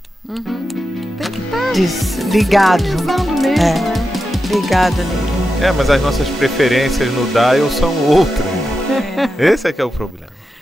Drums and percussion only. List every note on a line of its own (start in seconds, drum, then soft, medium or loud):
1.24 clap medium
2.02 kick medium
2.02 snare soft
2.02 closed hi-hat medium
2.21 closed hi-hat medium
2.40 kick medium
2.40 snare soft
2.40 closed hi-hat medium
2.60 closed hi-hat soft
2.63 closed hi-hat medium
2.66 closed hi-hat medium
2.79 kick medium
2.79 snare medium
2.79 closed hi-hat medium
2.98 closed hi-hat medium
3.18 kick medium
3.18 snare medium
3.18 closed hi-hat medium
3.37 closed hi-hat medium
3.40 closed hi-hat medium
3.44 closed hi-hat medium
3.56 kick loud
3.56 snare medium
3.56 closed hi-hat medium
3.76 snare medium
3.76 closed hi-hat medium
3.95 kick loud
3.95 snare medium
3.95 closed hi-hat medium
4.15 snare medium
4.15 closed hi-hat medium
4.18 closed hi-hat medium
4.21 closed hi-hat medium
4.34 kick medium
4.34 snare medium
4.34 closed hi-hat medium
4.44 snare medium
4.53 snare medium
4.53 closed hi-hat medium
4.63 snare medium
4.73 kick loud
4.73 snare loud
4.73 closed hi-hat medium
4.83 snare medium
4.92 kick loud
4.92 crash medium